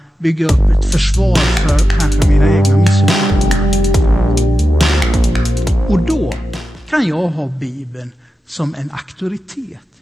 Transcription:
0.49 1.12 G1 medium
0.49 3.91 G3 medium
0.49 3.91 D4 medium
0.49 3.91 G4 medium
0.49 kick loud
0.49 closed hi-hat medium
0.92 closed hi-hat medium
1.14 1.55 A#1 loud
1.14 closed hi-hat medium
1.35 snare loud
1.35 closed hi-hat medium
1.57 2.42 G1 loud
1.57 finger snap medium
1.68 kick medium
1.68 closed hi-hat medium
1.79 closed hi-hat medium
1.90 finger snap medium
2.00 open hi-hat loud
2.12 closed hi-hat medium
2.22 kick loud
2.22 closed hi-hat medium
2.43 3.06 G2 medium
2.65 closed hi-hat medium
2.87 finger snap medium
2.87 closed hi-hat medium
3.08 snare loud
3.08 closed hi-hat medium
3.30 3.93 F1 loud
3.30 kick medium
3.41 closed hi-hat medium
3.51 finger snap medium
3.51 closed hi-hat medium
3.73 open hi-hat loud
3.84 closed hi-hat medium
3.94 4.57 A#1 medium
3.94 7.36 A#3 medium
3.94 7.36 F4 medium
3.94 7.36 C5 medium
3.94 kick loud
3.94 closed hi-hat medium
4.37 closed hi-hat medium
4.59 5.01 D2 loud
4.59 closed hi-hat medium
4.81 snare loud
4.81 closed hi-hat medium
5.02 5.87 A#1 loud
5.02 finger snap medium
5.14 kick medium
5.14 closed hi-hat medium
5.24 closed hi-hat medium
5.35 finger snap medium
5.45 open hi-hat medium
5.57 closed hi-hat medium
5.67 kick loud
5.67 closed hi-hat medium
5.88 6.52 A#1 loud
6.10 closed hi-hat medium
6.32 finger snap medium
6.32 closed hi-hat soft
6.53 7.38 A#1 loud
6.53 snare loud
6.53 closed hi-hat medium
6.75 kick medium
6.75 snare medium
6.86 closed hi-hat medium
6.96 finger snap medium
6.96 closed hi-hat medium
7.18 open hi-hat medium
7.30 closed hi-hat medium

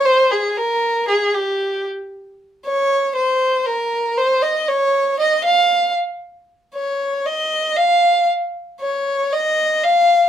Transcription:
0.05 0.33 C5 medium
0.31 0.59 G#4 medium
0.57 1.07 A#4 medium
1.08 1.35 G#4 medium
1.34 1.85 G4 medium
2.65 3.11 C#5 medium
3.15 3.68 C5 medium
3.66 4.19 A#4 medium
4.18 4.44 C5 medium
4.42 4.70 D#5 medium
4.68 5.19 C#5 medium
5.19 5.43 D#5 medium
5.44 5.92 F5 medium
6.74 7.27 C#5 medium
7.26 7.78 D#5 medium
7.76 8.28 F5 medium
8.80 9.34 C#5 medium
9.33 9.85 D#5 medium
9.83 10.29 F5 medium

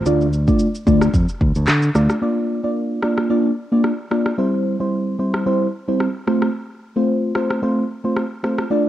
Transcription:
0.06 0.47 D2 loud
0.06 0.27 A3 medium
0.06 0.27 D4 medium
0.06 0.27 F4 medium
0.06 0.27 D5 loud
0.06 shaker medium
0.21 shaker medium
0.33 shaker medium
0.48 0.67 A3 medium
0.48 0.67 D4 medium
0.48 0.67 F4 medium
0.48 0.68 D5 medium
0.48 kick loud
0.48 shaker medium
0.59 shaker medium
0.75 shaker medium
0.87 1.08 D2 loud
0.87 1.08 A3 medium
0.87 1.08 D4 medium
0.87 1.08 F4 medium
0.87 1.08 D5 medium
0.87 kick medium
0.87 shaker medium
1.01 cross-stick loud
1.01 shaker medium
1.14 1.25 F2 medium
1.14 kick loud
1.14 shaker medium
1.29 shaker soft
1.41 1.52 D2 medium
1.41 kick medium
1.55 1.65 D2 medium
1.55 shaker soft
1.67 1.89 D3 medium
1.67 cross-stick medium
1.67 clap loud
1.67 shaker medium
1.82 shaker medium
1.95 2.06 D2 medium
1.95 2.16 A3 medium
1.95 2.16 D4 medium
1.95 2.16 F4 medium
1.95 2.16 D5 medium
1.95 cross-stick medium
1.95 shaker medium
2.10 cross-stick medium
2.10 shaker soft
2.22 2.60 A#3 medium
2.22 2.60 D4 medium
2.22 2.60 F4 medium
2.22 2.60 D5 medium
2.64 3.00 A#3 medium
2.64 3.00 D4 medium
2.64 3.00 F4 medium
2.64 3.00 D5 medium
3.03 3.28 A#3 medium
3.03 3.28 D4 medium
3.03 3.28 F4 medium
3.03 3.28 D5 medium
3.03 cross-stick medium
3.18 cross-stick medium
3.30 3.51 A#3 medium
3.30 3.51 D4 medium
3.30 3.51 F4 medium
3.30 3.51 D5 medium
3.72 3.91 A#3 medium
3.72 3.92 D4 medium
3.72 3.92 F4 medium
3.72 3.92 D5 medium
3.84 cross-stick medium
4.11 4.32 A#3 medium
4.11 4.32 D4 medium
4.11 4.32 F4 medium
4.11 4.32 D5 medium
4.11 cross-stick medium
4.26 cross-stick medium
4.38 4.76 G3 medium
4.38 4.76 C4 medium
4.38 4.77 E4 medium
4.38 4.77 C5 medium
4.80 5.16 G3 medium
4.80 5.16 C4 medium
4.80 5.16 E4 medium
4.80 5.17 C5 medium
5.19 5.44 G3 medium
5.19 5.44 C4 medium
5.19 5.44 E4 medium
5.19 5.45 C5 medium
5.34 cross-stick medium
5.46 5.67 G3 medium
5.46 5.67 C4 medium
5.46 5.67 E4 medium
5.46 5.67 C5 loud
5.88 6.08 G3 medium
5.88 6.08 C4 medium
5.88 6.08 E4 medium
5.88 6.08 C5 medium
6.00 cross-stick medium
6.27 6.48 A3 medium
6.27 6.48 C4 medium
6.27 6.48 F4 medium
6.27 6.48 C5 medium
6.27 cross-stick medium
6.42 cross-stick medium
6.96 7.32 A3 medium
6.96 7.32 C4 medium
6.96 7.33 F4 medium
6.96 7.33 C5 medium
7.35 7.60 A3 medium
7.35 7.61 C4 medium
7.35 7.61 F4 medium
7.35 7.61 C5 medium
7.35 cross-stick loud
7.50 cross-stick medium
7.62 7.83 A3 medium
7.62 7.83 C4 medium
7.62 7.83 F4 medium
7.62 7.84 C5 loud
8.04 8.24 A3 medium
8.04 8.24 C4 medium
8.04 8.24 F4 medium
8.04 8.24 C5 medium
8.16 cross-stick medium
8.43 8.64 A3 medium
8.43 8.65 C4 medium
8.43 8.65 F4 medium
8.43 8.65 C5 medium
8.43 cross-stick medium
8.58 cross-stick medium
8.70 8.88 A3 medium
8.70 8.88 D4 medium
8.70 8.88 F4 medium
8.70 8.88 D5 medium

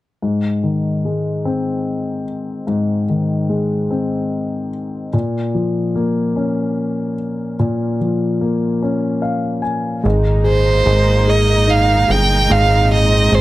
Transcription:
0.23 2.64 G#2 soft
0.63 2.23 D#3 soft
1.05 2.64 G#3 soft
1.45 3.05 C4 soft
2.67 5.09 G#2 soft
3.09 4.69 D#3 soft
3.49 5.09 G#3 soft
3.90 5.10 C4 soft
5.13 7.55 A#2 soft
5.55 7.14 F3 soft
5.95 7.55 A#3 soft
6.36 7.96 C#4 soft
7.59 10.01 A#2 soft
8.01 9.61 F3 soft
8.41 10.01 A#3 soft
8.82 10.02 C#4 soft
9.22 9.61 F5 soft
9.62 10.01 G#5 soft
10.03 10.83 G#1 medium
10.03 13.40 A#2 medium
10.03 10.84 G#3 soft
10.03 13.40 G#3 soft
10.03 12.48 A#3 medium
10.03 13.40 D#4 medium
10.44 11.26 G#4 soft
10.44 11.31 C5 medium
10.86 12.06 G#1 medium
10.86 12.46 G#3 soft
11.27 12.06 G#4 soft
11.27 11.71 D#5 medium
11.67 13.28 D#4 soft
11.67 12.12 F5 medium
12.08 12.48 G1 medium
12.08 12.90 G#4 soft
12.08 12.53 G5 medium
12.50 13.29 G#1 loud
12.50 13.30 G#3 soft
12.50 13.40 C4 soft
12.50 12.92 F5 medium
12.91 13.40 G#4 soft
12.91 13.36 D#5 medium
13.32 13.40 G#1 medium
13.32 13.40 G#3 soft
13.32 13.40 C5 medium

